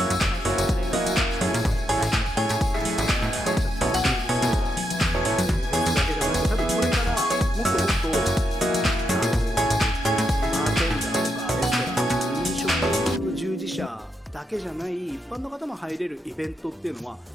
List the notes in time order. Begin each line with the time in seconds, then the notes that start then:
Already playing: A#3 C#4 E4 F#4 G#4 C#5 E5 G#5 E6 G#6
0.10 F#2, closed hi-hat, tambourine
0.21 F#1, kick, clap, closed hi-hat, tambourine
0.34 tambourine
0.45 F#1 A#3 E4 F#4 C#5, open hi-hat
0.58 F#1 A#4, closed hi-hat, tambourine
0.69 kick, closed hi-hat, tambourine
0.83 tambourine
0.93 A#3 E4 F#4 D#5, open hi-hat, high conga
1.06 closed hi-hat, tambourine, high conga
1.16 A#3 E4 F#4 E5, kick, clap, closed hi-hat, tambourine
1.31 tambourine
1.41 F#2 A2 A3 E4 G#4 C#5, open hi-hat
1.54 A#2, closed hi-hat, tambourine
1.65 A1, kick, closed hi-hat, tambourine
1.79 tambourine
1.89 A1 A2 A3 E4 G#4 C#5 G#5, open hi-hat
2.02 A1, closed hi-hat, tambourine
2.09 A2 A3, kick, clap, closed hi-hat, tambourine
2.26 tambourine
2.37 A2 A3 E4 G#4 C#5 G#5, open hi-hat
2.49 A2, closed hi-hat, tambourine
2.61 kick, closed hi-hat, tambourine
2.74 A2 A3 E4 G#4 E5, tambourine
2.85 open hi-hat, high conga
2.98 A1, closed hi-hat, tambourine
3.08 kick, clap, closed hi-hat, tambourine
3.22 A2, tambourine
3.33 open hi-hat
3.46 B2 A3 E4 G#4 C#5, closed hi-hat, tambourine, high conga
3.57 kick, closed hi-hat, tambourine
3.71 tambourine
3.81 B1 B2 B3 E4 A4 C#5, open hi-hat
3.94 B1 F#5, closed hi-hat, tambourine
4.05 B2, kick, clap, closed hi-hat, tambourine
4.19 tambourine
4.29 B2 B3 E4 A4 C#5 G#5, open hi-hat
4.39 B2 B4, closed hi-hat, tambourine
4.53 kick, closed hi-hat, tambourine
4.65 tambourine
4.77 open hi-hat, high conga
4.90 closed hi-hat, tambourine, high conga
5.00 E2, kick, clap, closed hi-hat, tambourine
5.14 B2 B3 E4 A4 C#5, tambourine
5.25 A2 E3 B3 E4 A4 C#5, open hi-hat
5.38 F#2, closed hi-hat, tambourine
5.49 E2, kick, closed hi-hat, tambourine, shaker
5.63 G#4, tambourine, shaker
5.73 E2 E3 B3 E4 G#4 C#5 G#5, open hi-hat, shaker
5.86 E2, closed hi-hat, tambourine, shaker
5.97 E1, kick, clap, closed hi-hat, tambourine, shaker
6.10 tambourine, shaker
6.21 E1 E3 B3 E4 G#4 C#5, open hi-hat, shaker
6.34 E1, closed hi-hat, tambourine, shaker
6.45 kick, closed hi-hat, tambourine, shaker
6.58 E3 B3 E4 G#4 E5, tambourine, shaker
6.69 open hi-hat, high conga, shaker
6.82 E2, closed hi-hat, tambourine, shaker
6.93 kick, clap, closed hi-hat, tambourine, shaker
7.06 E1, tambourine, shaker
7.17 C#6, open hi-hat, shaker
7.30 B3 E4 G#4 C#5, closed hi-hat, tambourine, high conga, shaker
7.41 kick, closed hi-hat, tambourine, shaker
7.54 tambourine, shaker
7.65 F#2 A#3 E4 F#4 C#5 E6, open hi-hat, shaker
7.78 F#2, closed hi-hat, tambourine, shaker
7.83 A#4
7.89 F#1, kick, clap, closed hi-hat, tambourine, shaker
8.02 tambourine, shaker
8.11 F#1 A#3 E4 F#4 C#5, open hi-hat, shaker
8.26 F#1, closed hi-hat, tambourine, shaker
8.37 kick, closed hi-hat, tambourine, shaker
8.51 tambourine, shaker
8.61 A#3 E4 F#4 D#5, open hi-hat, high conga, shaker
8.74 closed hi-hat, tambourine, high conga, shaker
8.85 A#3 E4 F#4 E5, kick, clap, closed hi-hat, tambourine, shaker
8.99 tambourine, shaker
9.09 F#2 A2 A3 E4 G#4 C#5, open hi-hat, shaker
9.22 A#2, closed hi-hat, tambourine, shaker
9.33 A1 C#4, kick, closed hi-hat, tambourine, shaker
9.47 tambourine, shaker
9.57 A1 A2 A3 E4 G#4 C#5 G#5, open hi-hat, shaker
9.70 A1, closed hi-hat, tambourine, shaker
9.78 A2 A3, kick, clap, closed hi-hat, tambourine, shaker
9.95 tambourine, shaker
10.05 A2 A3 E4 G#4 C#5 G#5, open hi-hat, shaker
10.18 A2, closed hi-hat, tambourine, shaker
10.29 kick, closed hi-hat, tambourine, shaker
10.42 A2 A3 E4 G#4 E5, tambourine, shaker
10.53 open hi-hat, high conga, shaker
10.66 A1, closed hi-hat, tambourine, shaker
10.77 kick, clap, closed hi-hat, tambourine, shaker
10.90 A2, tambourine, shaker
11.01 open hi-hat, shaker
11.14 B2 A3 E4 G#4 C#5, closed hi-hat, tambourine, high conga, shaker
11.25 closed hi-hat, tambourine, shaker
11.38 tambourine, shaker
11.49 B1 B2 B3 E4 A4 C#5, open hi-hat, shaker
11.62 B1 F#5, closed hi-hat, tambourine, shaker
11.73 B2, clap, closed hi-hat, tambourine, shaker
11.86 tambourine, high conga, shaker
11.97 B2 B3 E4 A4 C#5 G#5, open hi-hat, shaker
12.10 B2 B4, closed hi-hat, tambourine, shaker
12.21 closed hi-hat, tambourine, shaker
12.35 tambourine, shaker
12.45 open hi-hat, high conga, shaker
12.58 closed hi-hat, tambourine, high conga, shaker
12.69 E2, clap, closed hi-hat, tambourine, shaker
12.82 B2 B3 E4 A4 C#5, snare, tambourine, shaker
12.93 A2 E3 B3 E4 A4 C#5, open hi-hat, shaker
13.06 F#2, snare, closed hi-hat, tambourine, shaker
13.17 E3 C#4 G#4 B4 C#5 E5 C#6
13.38 G#4
13.78 tambourine, high conga